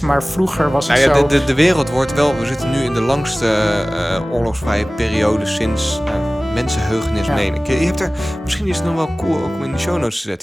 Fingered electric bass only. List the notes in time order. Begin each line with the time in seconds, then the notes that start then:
0.04 C2
0.29 G1
0.54 A1
0.91 A1
1.05 B1
1.30 C2
1.56 A1
1.95 G1
2.07 F#1
2.33 G1
2.57 A1
3.08 A1
3.34 G1
3.58 A1
3.97 A1
4.10 G1
4.36 B1
4.48 C2
4.62 D2
4.98 D2
5.12 E2
5.36 F#2
5.62 D2
6.00 C2
6.13 B1
6.38 C2
6.64 D2
7.02 D2
7.16 C2
7.42 D2
7.67 D2
8.05 C2
8.18 D2
8.44 C2
8.57 D2
8.69 E2
9.08 E2
9.21 F#2
9.46 G2
9.72 E2